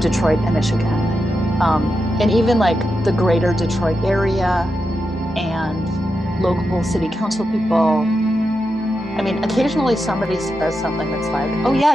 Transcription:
Already playing: A1 E2 A2 G3 C4 F4 A5
6.09 F3
7.03 A1 A3 A5
7.08 A3
7.53 E4
8.71 G4
8.91 C5
8.96 G3
9.44 F3
9.89 E3
10.87 E3

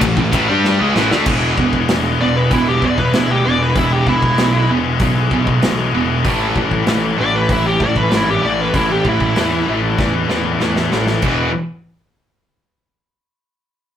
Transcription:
0.01 A1 A2 E3, kick, ride
0.17 A1 A2 E3, kick
0.32 A1 A2 E3, kick, ride
0.48 G2 G3 D4 G4
0.64 snare
0.80 C#2 C#3 G#3
0.96 A1 A2 E3, snare
1.11 D2 D3 A3, snare
1.26 E1 E2 B2 E3 G#3, kick, crash
1.35 E3 G#3
1.42 E3 G#3
1.50 E3 G#3
1.57 E1 E2 B2 E3 G#3, kick
1.65 E3 G#3
1.73 E3 G#3, kick
1.81 E3 G#3
1.88 E1 E2 B2 E3 G#3, snare, open hi-hat
1.96 E3 G#3
2.05 E3 G#3
2.12 E3 G#3
2.19 E1 E2 B2 E3 G#3 D5
2.27 E3 G#3
2.36 E3 G#3 B4
2.44 E3 G#3
2.50 E1 E2 B2 E3 G#3 E4, kick, open hi-hat
2.58 E3 G#3
2.66 E3 G#3 G4
2.74 E3 G#3
2.82 E2 B2 E3 G#3 D5, kick
2.90 E3 G#3
2.97 E3 G#3 B4, kick
3.06 E3 G#3
3.13 D2 E2 B2 E3 G#3 E4, snare, open hi-hat
3.19 E3 G#3
3.28 E3 G#3 G4
3.36 E3 G#3
3.44 E1 E2 B2 E3 G#3 D5
3.53 E3 G#3
3.59 E3 G#3 B4
3.67 E3 G#3
3.76 E1 E2 B2 E3 G#3 E4, kick, open hi-hat
3.83 E3 G#3
3.91 E3 G#3 G4
3.99 E3 G#3
4.07 E1 E2 B2 E3 G#3 E4, kick
4.16 E3 G#3
4.22 E3 G#3, kick
4.31 E3 G#3
4.38 B1 E2 B2 E3 G#3, snare, open hi-hat
4.47 E3 G#3
4.54 E3 G#3
4.61 E3 G#3
4.70 E1 E2 B2 E3 G#3
4.77 E3 G#3
4.85 E3 G#3
4.93 E3 G#3
4.99 B1 E2 B2 E3 G#3, kick, open hi-hat
5.09 E3 G#3
5.16 E3 G#3
5.24 E3 G#3
5.31 B1 E2 B2 E3 G#3, kick
5.39 E3 G#3
5.47 E3 G#3, kick
5.55 E3 G#3
5.62 B1 E2 B2 E3 G#3, snare, open hi-hat
5.71 E3 G#3
5.78 E3 G#3
5.86 E3 G#3
5.93 E1 E2 B2 E3 G#3
6.02 E3 G#3
6.09 E3 G#3
6.17 E3 G#3
6.25 A1 A2 E3 A3, kick, open hi-hat
6.33 A2 E3
6.41 A2 E3
6.48 A2 E3
6.56 A1 A2 E3, kick
6.64 A2 E3
6.71 A2 E3, kick
6.80 A2 E3
6.87 A1 A2 E3, snare, open hi-hat
6.95 A2 E3
7.03 A2 E3
7.11 A2 E3
7.18 A1 A2 E3 D5
7.26 A2 E3
7.33 A2 E3 B4
7.41 A2 E3
7.49 A1 A2 E3 E4, kick, open hi-hat
7.56 A2 E3
7.63 A2 E3 G4
7.72 A2 E3
7.79 A2 E3, kick
7.83 A2 D5
7.89 E3
7.94 A2 E3 B4, kick
8.02 A2 E3
8.10 G#1 A2 E3, snare, open hi-hat
8.16 A2 E3 E4
8.25 A2 E3
8.30 A2 G4
8.35 E3
8.40 A1 A2 E3
8.45 A2 D5
8.49 E3
8.56 A2 E3
8.61 A2 B4
8.65 E3
8.73 A1 A2 E3 E4, kick, open hi-hat
8.81 A2 E3
8.89 A2 E3 G4
8.96 A2 E3
9.03 A1 A2 E3, kick
9.09 A2 E4
9.13 E3
9.20 A2 E3, kick
9.27 A2 E3
9.35 E2 A2 E3, snare, open hi-hat
9.44 A2 E3
9.51 A2 E3
9.59 A2 E3
9.67 A1 A2 E3
9.74 A2 E3
9.82 A2 E3
9.90 A2 E3
9.98 E2 A2 E3, kick, snare
10.05 A2 E3
10.14 A2 E3
10.21 A2 E3
10.29 E2 A2 E3, snare
10.37 A2 E3
10.44 A2 E3
10.52 A2 E3
10.60 E2 A2 E3, snare
10.68 A2 E3
10.75 A2 E3, snare
10.83 A2 E3
10.91 A1 A2 E3, snare
10.98 A2 E3
11.07 A2 E3, snare
11.15 A2 E3
11.22 E1 E2 B2 E3, kick, crash

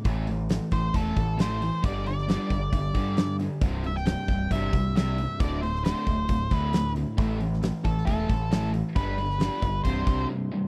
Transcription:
0.05 A1 A2 E3 A3, kick, open hi-hat
0.27 A2 E3, open hi-hat
0.49 A2 E3, snare, open hi-hat
0.71 A1 A2 E3 C5, kick, open hi-hat
0.94 E1 A2 E3 A3 A4, kick, open hi-hat
1.16 A1 A2 E3, kick, open hi-hat
1.39 A2 E3 A3 C5, snare, open hi-hat
1.61 A2 E3, open hi-hat
1.84 G1 G2 D3 G3 D5, kick, open hi-hat
2.06 G2 D3 D5, open hi-hat
2.18 snare
2.28 G2 D3 G3, snare, open hi-hat
2.50 G1 G2 D3, kick, open hi-hat
2.72 G1 G2 D3, kick, open hi-hat
2.94 G2 D3 G3, kick, open hi-hat
3.17 G2 D3, snare, open hi-hat
3.39 G2 D3, open hi-hat
3.61 C1 C2 G2 C3, kick, open hi-hat
3.84 C2 G2 E5, open hi-hat
3.96 G5, snare
4.06 C2 G2 G5, snare, open hi-hat
4.28 C1 C2 G2, kick, open hi-hat
4.51 G1 C2 G2 C3 E5, kick, open hi-hat
4.73 C2 G2, kick, open hi-hat
4.96 C2 G2 C3 E5, snare, open hi-hat
5.18 C2 G2, open hi-hat
5.40 D1 D2 A2 D3 D5, kick, open hi-hat
5.62 D2 A2 C5, open hi-hat
5.75 snare
5.84 D2 A2 D3 C5, snare, open hi-hat
6.07 D1 D2 A2, kick, open hi-hat
6.29 D1 D2 A2, kick, open hi-hat
6.51 D2 A2 D3, kick, open hi-hat
6.56 B4
6.73 D2 A2, snare, open hi-hat
6.95 D2 A2, open hi-hat
7.17 A1 A2 E3 A3, kick, open hi-hat
7.39 A2 E3, open hi-hat
7.53 snare
7.62 A2 E3, snare, open hi-hat
7.83 A1 A2 E3 A4, kick, open hi-hat
7.97 snare
8.05 E1 A2 E3 A3 A4, kick, open hi-hat
8.29 A1 A2 E3, kick, open hi-hat
8.51 A2 E3 A3, snare, open hi-hat
8.73 A2 E3, open hi-hat
8.95 G1 G2 D3 G3 B4, kick, open hi-hat
9.18 G2 D3, open hi-hat
9.30 snare
9.38 G2 D3 G3, snare, open hi-hat
9.62 G1 G2 D3, kick, open hi-hat
9.84 C1 C2 G2 C3 C5, kick, open hi-hat
10.06 C2 G2 C3, kick, open hi-hat
10.28 C2 G2
10.51 C2 G2

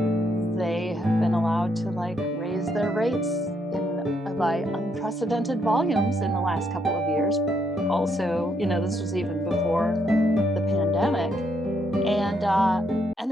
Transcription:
Already playing: A2 F3 D4 F4 A4
1.03 A2 E3 C#4
2.18 D3 D5
2.50 F3
2.67 F5
2.83 F4 E5
3.13 D4 D5
3.46 F3
3.74 D4 A#4
4.05 C#3 A4
4.37 G3
4.65 G3 E4
4.94 D3
5.27 F3
5.62 F3 D4
5.96 G2 G5
6.27 A#3
6.56 A#4 A5
6.85 D5 G5
7.17 D4
7.47 D3 E5
7.77 F#2 D5
8.08 C4
8.35 C4 D4
8.62 G2
8.91 A#3
9.21 A#3 D4
9.51 F2 D5
9.79 A3
10.08 A3 D4 E5
10.37 G2 D5
10.70 G3
11.02 G3 A#3 A#4
11.31 E2 C5
11.64 G3
11.93 G3 C4 D5
12.26 F2 C5
12.57 A3
12.89 A3 C4 A4

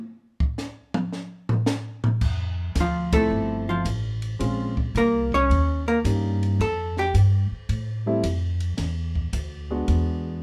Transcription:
0.40 kick
0.58 snare, hi-hat pedal
0.94 mid tom
1.13 snare
1.49 floor tom
1.66 snare, hi-hat pedal
2.04 floor tom
2.21 F2, kick, crash
2.75 D2, kick, snare, hi-hat pedal, ride
2.80 F3 F4
3.13 F3 A3 C4 E4 A4, kick, ride
3.31 G1
3.69 F3 F4
3.85 A1, kick, hi-hat pedal, ride
4.22 ride
4.39 A#1 G#3 C4 C#4 F4, kick, ride
4.77 kick
4.95 C2 A#3 A#4, kick, hi-hat pedal, ride
5.32 C#4 C#5, kick
5.50 D#2, kick, ride
5.88 A#3 A#4
6.04 G2 G3 A#3 C#4 D#4, kick, hi-hat pedal, ride
6.43 ride
6.60 F2 A4, kick, ride
6.97 G4, snare
7.14 G2, kick, hi-hat pedal, ride
7.51 muted upright bass stroke
7.69 A2, kick, ride
8.06 G3 A3 C4 E4
8.24 F2, kick, hi-hat pedal, ride
8.60 ride
8.77 E2, kick, snare, ride
9.15 kick
9.33 D2, kick, hi-hat pedal, ride
9.70 G#3 B3 D4 F#4
9.88 E2, kick, ride

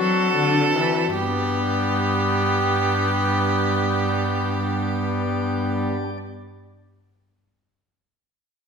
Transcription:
Already playing: C4 D4 F#4
0.00 F#3 F#4 A4
0.36 D3
0.75 E3
1.13 G2 G3 B3 G4
1.21 B3
1.28 D4
1.35 G4
1.42 D5

